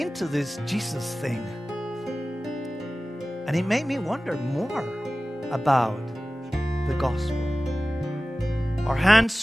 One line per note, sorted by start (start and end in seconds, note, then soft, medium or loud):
0.00 0.57 A#2 medium
0.00 0.94 F3 soft
0.00 0.21 A#3 soft
0.00 1.33 C4 soft
0.00 0.54 G4 soft
0.21 1.72 A#3 soft
0.57 3.54 A#2 medium
0.95 2.79 F3 soft
1.33 2.44 D4 soft
1.69 3.51 G#4 soft
2.06 3.20 C4 soft
2.44 4.31 D4 soft
2.80 3.93 F3 soft
3.20 3.58 C4 soft
3.55 5.78 A#2 medium
3.93 6.48 F3 soft
4.31 5.41 D4 soft
4.69 6.49 G#4 soft
5.05 6.49 C4 soft
5.43 6.49 D4 soft
5.80 6.15 A#2 soft
6.15 6.52 C3 soft
6.52 7.97 D2 medium
6.52 9.24 D3 medium
6.52 8.77 F4 medium
6.91 8.03 F3 soft
7.29 9.24 D4 soft
7.66 8.40 C4 soft
8.01 8.19 D3 medium
8.01 9.24 F3 soft
8.39 9.24 A1 medium
8.39 9.14 C4 soft
8.78 9.24 F4 soft
9.14 9.24 C4 soft